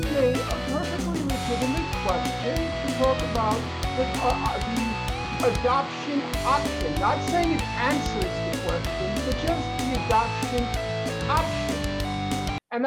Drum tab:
CC |--------|x-x-x-x-|x-x-x-x-|x-x-x-x-|
HH |o-o-----|--------|--------|--------|
SD |--o-oooo|--o---o-|--o---o-|--o---o-|
FT |--------|--------|--------|--------|
BD |o--o----|o--ooo--|o--ooo--|o--ooo--|

CC |x-x-----|x-x-x-x-|x-x-x-x-|x-x-x-x-|
HH |--------|--------|--------|--------|
SD |--o-----|--o---o-|--o---o-|--o---o-|
FT |--------|--------|--------|--------|
BD |o--o----|o--oo--o|o--oo--o|o--oo--o|

CC |x-x-x---|x-x-x-x-|
HH |--------|--------|
SD |--o---o-|--o---o-|
FT |-------o|--------|
BD |o--oo---|o--oo--o|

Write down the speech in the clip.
me a perfectly legitimate question to talk about the uh, uh, the adoption option. Not saying it answers the question, but just the adoption option. And